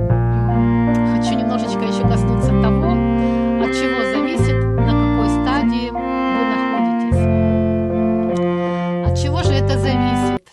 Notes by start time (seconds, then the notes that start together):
Already playing: F3
0.09 A#1 A#2
0.48 A#3 F4
0.87 D4
1.26 A3 F4
1.65 G3 A#3
2.04 A#1 F4
2.43 C2 G3 C4
2.83 A#3 G4
3.22 C4
3.61 C4 G4
4.00 C4
4.14 D4
4.23 C4
4.33 A#3
4.39 A1 C4 G4
4.78 A#1 A#3
4.82 D4
5.17 F4
5.56 A#3
5.61 A#3
5.95 F4
6.00 C4
6.34 A#3
6.73 G1 A#3 F4
7.11 F1 F3 A3
7.51 F3
7.90 F3 A3
8.29 F3
8.67 F3
9.06 F1 F3
9.44 G1 G3
9.83 G3 B3
10.22 G3